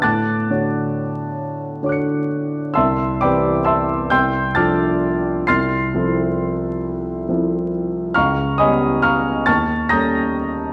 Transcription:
\new Staff \with { instrumentName = "Grand piano" } { \time 6/8 \key d \lydian \tempo 4. = 45 << { <a'' d''' fis''' a'''>2~ <a'' d''' fis''' a'''>8 r8 | <e'' a'' c''' e'''>8 <d'' g'' b'' d'''>8 <e'' a'' c''' e'''>8 <g'' c''' e''' g'''>8 <a'' d''' f''' a'''>4 | <c''' f''' a''' c''''>2~ <c''' f''' a''' c''''>8 r8 | <eis'' bes'' cis''' eis'''>8 <dis'' gis'' b'' dis'''>8 <eis'' bes'' cis''' eis'''>8 <a'' cis''' f''' a'''>8 <ais'' dis''' g''' ais'''>4 | } \\ { a,8 <d d' fis' cis''>4. <d d' fis' cis'' d'' d''' fis''' cis''''>4 | c,8 <e c' g' b'>4 c,8 <f d' f' a'>4 | c,8 <f c' e' a'>4. <f c' e' a'>4 | cis,8 <g b cis' g'>4 dis,8 <g ais cis' a'>4 | } >> }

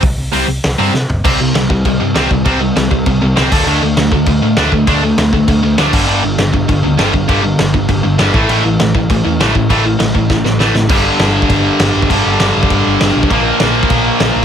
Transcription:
<<
  \new Staff \with { instrumentName = "Distorted electric guitar" } { \clef bass \time 4/4 \key c \lydian \tempo 4 = 199 r4 <c g c'>8 r4 <c g c'>8 r4 | <c g c'>8 <c g>8 <c g>8 <c g>8 <c g>8 <c g>8 <c g c'>8 <c g>8 | <c g c'>8 <c g>8 <c g>8 <c g>8 <c g>8 <c g>8 <c g c'>8 <d a d'>8 | <d a d'>8 <d a>8 <d a>8 <d a>8 <d a>8 <d a>8 <d a d'>8 <d a>8 |
<d a d'>8 <d a>8 <d a>8 <d a>8 <d a>8 <d a>8 <d a d'>8 <g, d g>8 | <g, d g>8 <g, d>8 <g, d>8 <g, d>8 <g, d>8 <g, d>8 <g, d g>8 <g, d>8 | <g, d g>8 <g, d>8 <g, d>8 <g, d>8 <g, d>8 <g, d>8 <g, d g>8 <a, e a>8 | <a, e a>8 <a, e>8 <a, e>8 <a, e>8 <a, e>8 <a, e>8 <a, e a>8 <a, e>8 |
<a, e a>8 <a, e>8 <a, e>8 <a, e>8 <a, e>8 <a, e>8 <a, e a>8 <a, e>8 | <g, d g>1 | <g, d g>1 | <bes, f bes>1 | }
  \new Staff \with { instrumentName = "Picked electric bass" } { \clef bass \time 4/4 \key c \lydian c,8 c,8 c,8 c,8 c,8 g,8 c8 g,,8 | c,8 c,8 c,8 c,8 c,8 g,8 c,8 c,8 | c,4 c,8 c,8 c,8 c,8 c,8 d,8 | d,8 d,8 d,8 d,8 d,8 a,8 d,8 d,8 |
d,4 d,8 d,8 d,8 d,8 d,8 g,,8 | g,,8 g,,8 g,,8 g,,8 g,,8 d,8 g,,8 g,,8 | g,,4 g,,8 g,,8 g,,8 g,,8 g,,8 a,,8 | a,,8 a,,8 a,,8 a,,8 a,,8 e,8 a,,8 a,,8 |
a,,4 a,,8 a,,8 a,,8 a,,8 a,,8 a,,8 | g,,4 g,,4 g,,4 g,,8 g,,8 | g,,8 g,,8 g,,8 g,,8 g,,8 g,,8 g,,8 b,,8 | bes,,4 bes,,4 bes,,4 bes,,8 bes,,8 | }
  \new DrumStaff \with { instrumentName = "Drums" } \drummode { \time 4/4 <hho bd>4 hho4 <hho sn>4 sn8 tomfh8 | <cymc bd>4 <cymc sn>8 bd8 <cymc bd>4 <cymc sn>8 bd8 | <cymc bd>4 <cymc sn>8 bd8 <cymc bd>4 <cymc sn>8 <cymc bd>8 | cymc4 <cymc sn>8 bd8 <cymc bd>4 <cymc sn>8 bd8 |
<cymc bd>4 <cymc sn>8 bd8 <cymc bd>4 <cymc sn>8 <cymc bd>8 | cymc4 <cymc sn>8 bd8 <cymc bd>4 <cymc sn>8 bd8 | <cymc bd>4 <cymc sn>8 bd8 <cymc bd>4 <cymc sn>8 bd8 | cymc4 <cymc sn>8 bd8 <cymc bd>4 <cymc sn>8 bd8 |
<cymc bd>4 <cymc sn>8 bd8 <bd sn>8 sn8 sn8 sn8 | <cymc bd>4 <cymc sn>8. bd16 <cymc bd>4 <cymc sn>8. bd16 | <cymc bd>4 <cymc sn>8. bd16 <cymc bd>4 <cymc sn>8. bd16 | <cymc bd>4 <cymc sn>8. bd16 <cymc bd>4 <cymc sn>4 | }
>>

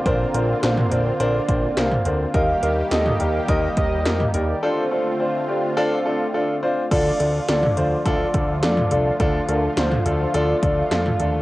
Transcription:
<<
  \new Staff \with { instrumentName = "Soft synth lead" } { \time 4/4 \key d \phrygian \tempo 4 = 105 bes'4 c''4 d''4 f''8. r16 | f''4 ees''8 f''8 ees''8 ees''4 d''8 | c''8 c''2. r8 | d''4 d''4 d''4 d''4 |
a'8 bes'8 c''4 d''4 f''8. r16 | }
  \new Staff \with { instrumentName = "Grand piano" } { \time 4/4 \key d \phrygian <d' bes' c''>8 <d' bes' c''>8 <d' bes' c''>8 <d' bes' c''>8 <d' bes' c''>8 <d' bes' c''>8 <d' bes' c''>8 <d' bes' c''>8 | <ees' g' bes'>8 <ees' g' bes'>8 <ees' g' a'>8 <ees' g' bes'>8 <ees' g' bes'>8 <ees' g' bes'>8 <ees' g' bes'>8 <ees' g' bes'>8 | <d' f' a'>8 <d' f' a'>8 <d' f' c''>8 <d' f' g'>8 <d' f' a'>8 <d' f' a'>8 <d' f' a'>8 <d' f' c''>8 | <d' f' a'>8 <d' f' a'>8 <d' f' a'>8 <d' f' c''>8 <d' f' a'>8 <d' f' a'>8 <d' f' a'>8 <d' f' a'>8 |
<d' f' a'>8 <d' f' a'>8 <d' f' c''>8 <d' f' a'>8 <d' f' a'>8 <d' f' a'>8 <d' f' a'>8 <d' f' a'>8 | }
  \new Staff \with { instrumentName = "Analog synth pad" } { \time 4/4 \key d \phrygian <d bes c' f'>1 | <ees g bes g'>1 | <d a c' f'>1 | <d f a f'>1~ |
<d f a f'>1 | }
  \new Staff \with { instrumentName = "Analog synth bass" } { \clef bass \time 4/4 \key d \phrygian bes,,8 bes,,8 bes,,8 bes,,8 bes,,8 bes,,8 c,8 d,8 | ees,8 ees,8 ees,8 ees,8 ees,8 ees,8 f,8 ees,8 | r1 | d,8 d,8 d,8 d,8 d,8 d,8 f,8 c,8 |
d,8 d,8 d,8 d,8 d,8 d,8 f,8 ees,8 | }
  \new DrumStaff \with { instrumentName = "Drums" } \drummode { \time 4/4 <hh bd>8 hh8 <hh sn>16 toml16 hh8 hh8 <hh bd>8 <hh sn>16 toml16 hh8 | <hh bd>8 hh8 <hh sn>16 toml16 hh8 <hh bd>8 <hh bd>8 <hh sn>16 toml16 hh8 | r4 r4 r4 r4 | <cymc hh bd>8 hh8 <hh sn>16 toml16 hh8 <hh bd>8 <hh bd>8 <hh sn>16 toml16 hh8 |
<hh bd>8 hh8 <hh sn>16 toml16 hh8 hh8 <hh bd>8 <hh sn>16 toml16 hh8 | }
>>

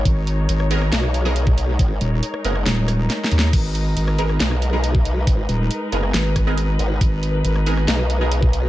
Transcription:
<<
  \new Staff \with { instrumentName = "String section" } { \time 4/4 \key gis \minor \tempo 4 = 138 << { cis''1~ | cis''1 | b'1~ | b'1~ |
b'1 | } \\ { <gis dis' ais'>1~ | <gis dis' ais'>1~ | <gis dis' ais'>1~ | <gis dis' ais'>1~ |
<gis dis' ais'>1 | } >> }
  \new Staff \with { instrumentName = "Synth stab" } { \time 4/4 \key gis \minor r4. <b dis' gis' ais'>16 r4 <b dis' gis' ais'>16 r4 | r4. <b dis' gis' ais'>16 r2 r16 | r4. <b dis' gis' ais'>16 r4 <b dis' gis' ais'>16 r4 | r4. <b dis' gis' ais'>16 r4 <b dis' gis' ais'>16 r4 |
r4. <b dis' gis' ais'>16 r4 <b dis' gis' ais'>16 r4 | }
  \new Staff \with { instrumentName = "Wobble bass" } { \clef bass \time 4/4 \key gis \minor gis,,4 gis,,4 r2 | r8 dis,,8 r4 dis,,4 r8 dis,8 | gis,,4 gis,,4 r2 | r8 dis,,8 r4 gis,,4. r8 |
gis,,4 gis,,4 r2 | }
  \new Staff \with { instrumentName = "Wobble bass" } { \clef bass \time 4/4 \key gis \minor r2 b,,2 | gis,,8 r4 fis,,8 r2 | r2 b,,2 | gis,,8 r4 fis,,8 r4. gis,,8 |
r2 b,,2 | }
  \new DrumStaff \with { instrumentName = "Drums" } \drummode { \time 4/4 <hh bd>8 hh8 hh16 ss16 hh16 ss16 <hh sn>16 ss16 hh8 hh16 bd16 hh8 | <hh bd>8 hh8 hh16 ss16 hh16 ss16 <hh sn>8 <hh ss>8 \tuplet 3/2 { <hh sn>16 r16 sn16 hh16 sn16 r16 } | <cymc hh bd>8 hh8 hh16 ss16 hh16 ss16 <hh sn>16 ss16 hh8 hh16 bd16 hh8 | <hh bd>8 hh8 hh8 hh16 ss16 <hh sn>8 <hh bd ss>8 hh8 hh8 |
<hh bd>8 hh8 hh16 ss16 hh16 ss16 <hh sn>16 ss16 hh8 hh16 bd16 hh8 | }
>>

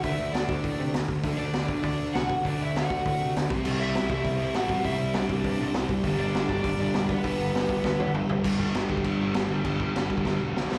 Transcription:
<<
  \new Staff \with { instrumentName = "Overdriven electric guitar" } { \time 4/4 \key g \major \tempo 4 = 200 <e' e''>4 <d' d''>2 r4 | r8 <d' d''>4. <d' d''>4 <fis' fis''>4 | <d' d''>8 <e' e''>8 <fis' fis''>2 r4 | r8 <e' e''>4 <e' e''>4. <fis' fis''>4 |
<e' e''>4 <d' d''>2 r4 | r8 <d' d''>4 <d' d''>8 <d' d''>8. <d' d''>4 <b b'>16 | <b b'>2. r4 | r1 |
r1 | }
  \new Staff \with { instrumentName = "Overdriven electric guitar" } { \clef bass \time 4/4 \key g \major <d a d'>1 | <d a d'>1 | <d a d'>2.~ <d a d'>8 <c g c'>8~ | <c g c'>2.~ <c g c'>8 <c g c'>8~ |
<c g c'>2.~ <c g c'>8 r8 | <g, d g>1 | <g, d g>1 | <g, d g>8 <g, d g>8 <g, d g>8 <g, d g>8 <g, d g>8 <g, d g>8 <g, d g>8 <g, d g>8 |
<g, d g>8 <g, d g>8 <g, d g>8 <g, d g>8 <g, d g>8 <g, d g>8 <g, d g>8 <g, d g>8 | }
  \new Staff \with { instrumentName = "Overdriven electric guitar" } { \clef bass \time 4/4 \key g \major r1 | r1 | r1 | <c g c'>2~ <c g c'>8 <c g c'>8 <c g c'>4 |
<c g c'>2~ <c g c'>8 <c g c'>8 <c g c'>4 | <g, d g>2~ <g, d g>8 <g, d g>8 <g, d g>4 | <g, d g>2~ <g, d g>8 <g, d g>8 <g, d g>4 | <g, d g>8 <g, d g>8 <g, d g>8 <g, d g>8 <g, d g>8 <g, d g>8 <g, d g>8 <g, d g>8 |
<g, d g>8 <g, d g>8 <g, d g>8 <g, d g>8 <g, d g>8 <g, d g>8 <g, d g>8 <g, d g>8 | }
  \new Staff \with { instrumentName = "Picked electric bass" } { \clef bass \time 4/4 \key g \major d,8 d,8 d,8 d,8 a,8 c8 d,8 d,8 | d,8 d,8 d,8 d,8 d,8 d,8 c,4 | d,8 d,8 d,8 d,8 a,8 c8 d,8 c,8 | c,8 c,8 c,8 c,8 c,8 c,8 a,,4 |
c,8 c,8 c,8 c,8 g,8 a,8 c,8 c,8 | g,,8 g,,8 g,,8 g,,8 g,,8 g,,8 e,,4 | g,,8 g,,8 g,,8 g,,8 d,8 e,8 g,,8 g,,8 | g,,8 g,,8 g,,8 g,,8 g,,8 g,,8 g,,8 g,,8 |
g,,4 g,,8 g,,8 g,,8 e,,8 b,,8 c,8 | }
  \new DrumStaff \with { instrumentName = "Drums" } \drummode { \time 4/4 <hho bd>4 <hho sn>8 bd8 <hho bd>4 <hho sn>8 bd8 | <hho bd>4 <hho sn>8 bd8 <hho bd>4 <hho sn>8 bd8 | <hho bd>4 <hho sn>8 bd8 <hho bd>4 <hho sn>8 bd8 | cymc4 <hho sn>8 bd8 <hho bd>4 <hho sn>8 bd8 |
<hho bd>4 <hho sn>8 bd8 <hho bd>4 <hho sn>8 bd8 | <hho bd>4 <hho sn>8 bd8 <hho bd>4 <hho sn>8 bd8 | <hho bd>4 <hho sn>8 bd8 <bd sn>8 tommh8 toml8 tomfh8 | <cymc bd>8 bd8 <cymc sn>8 bd16 bd16 <cymc bd>4 <cymc sn>4 |
<cymc bd>8 bd8 <cymc sn>8 bd16 bd16 <bd sn>4 sn8 sn8 | }
>>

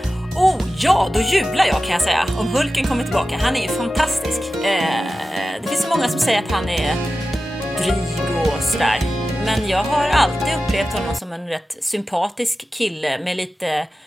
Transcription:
<<
  \new Staff \with { instrumentName = "Violin section" } { \time 4/4 \key bes \minor \tempo 4 = 107 r1 | r1 | r1 | <aes' aes''>1~ |
<aes' aes''>2 <f' f''>2 | }
  \new Staff \with { instrumentName = "Upright piano" } { \time 4/4 \key bes \minor << { ees''4 r8 f''8 ges''8 ees''8 des''8 ees''8~ | ees''4 r8 f''8 ees''8 c''16. ees''32 des''8 c''8 | bes'2 des''8 ees''4 r8 | r4. des''16 ees''16 f''8 des''4 r8 |
r4. des''16 ees''16 f''8 aes''4 r8 | } \\ { ges'4 r8 aes'8 bes'8 ges'8 ges'8 bes'8~ | bes'4 r8 aes'8 bes'8 ees'8 f'8 ees'8 | ees'2 f'8 ges'4 r8 | r4. f'16 ges'16 aes'8 f'4 r8 |
r4. f'16 ges'16 aes'8 c''4 r8 | } >> }
  \new Staff \with { instrumentName = "Upright piano" } { \time 4/4 \key bes \minor r4. <bes des' ges'>4. r4 | r4. <bes des' f'>4. r4 | r8 <ges ees' f'>8 r4. <ges ees' f'>8 r4 | <des aes c'>4. r4 <des aes c'>8 r4 |
<des aes c'>4. r8 <des aes c'>8 r4. | }
  \new Staff \with { instrumentName = "Steel-string acoustic guitar" } { \time 4/4 \key bes \minor r1 | f'8 des'8 ees'8 des'16 r8. f'16 r16 des'16 r16 bes16 r16 | f'8 des'8 ees'8 des'16 r8. f'16 r16 ees'16 r16 bes16 r16 | f'8 des'8 ees'8 des'16 r8. f'16 r16 des'16 r16 bes16 r16 |
f'8 des'8 ees'8 des'16 r8. f'16 r16 des'16 r16 bes16 r16 | }
  \new Staff \with { instrumentName = "Fingered electric bass" } { \clef bass \time 4/4 \key bes \minor bes,,4 bes,,2~ bes,,8 r8 | bes,,4 bes,,2~ bes,,8 r8 | r1 | bes,,2 bes,,2 |
bes,,2 bes,,2 | }
  \new DrumStaff \with { instrumentName = "Drums" } \drummode { \time 4/4 <hh bd>8 <hh tomfh>16 sn16 <hh bd sn>8 <hh tomfh>8 <hh bd>8 hh8 <hh bd sn>8 <hh tomfh>8 | <hh bd>8 hh8 <hh bd sn>8 <hh tomfh>8 <hh bd>8 hh8 <hh bd sn>8 <hh tomfh>8 | r4 r4 sn16 sn8 tommh16 toml8 tomfh16 tomfh16 | <cymc bd>8 cymr16 sn16 <bd cymr sn>8 cymr8 <bd cymr>8 cymr8 <bd cymr sn>16 tomfh16 cymr8 |
<bd cymr>8 cymr16 sn16 <bd cymr sn>8 cymr8 <bd cymr>8 cymr8 <bd cymr sn>16 tomfh16 cymr16 tomfh16 | }
>>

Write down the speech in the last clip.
Oh ja, då jublar jag kan jag säga om Hulken kommer tillbaka. Han är ju fantastisk. Eh, det finns så många som säger att han är dryg och sådär. Men jag har alltid upplevt honom som en rätt sympatisk kille med lite